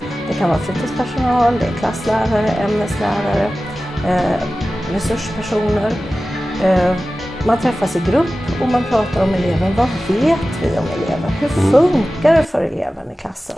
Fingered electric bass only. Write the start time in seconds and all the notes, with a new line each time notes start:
Already playing: D2
0.31 D2
0.75 D2
0.97 D2
1.18 E1
1.40 G#1
1.61 E1
1.83 E1
2.05 E1
2.26 B1
2.48 B1
2.69 E2
2.90 D2
3.12 D2
3.33 D2
3.75 D2
4.18 D2
4.40 D2
4.61 A1
4.83 C#2
5.04 A1
5.25 A1
5.47 A1
5.68 E2
5.90 C#2
6.11 D2
6.32 D2
6.54 D2
6.76 D2
7.19 D2
7.63 D2
7.84 D2
8.05 E1
8.27 G#1
8.49 E1
8.70 E1
8.92 E1
9.13 B1
9.35 B1
9.56 G#1
9.78 A1
10.21 C#2
10.42 B1
10.64 A1
10.85 F#2
11.07 A1
11.29 A1
11.50 D2
11.93 A1
12.15 A1
12.37 C#2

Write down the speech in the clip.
Det kan vara fritidspersonal, det är klasslärare, ämneslärare, eh, resurspersoner. Eh, man träffas i grupp och man pratar om eleven. Vad vet vi om eleven? Hur funkar det för eleven i klassen?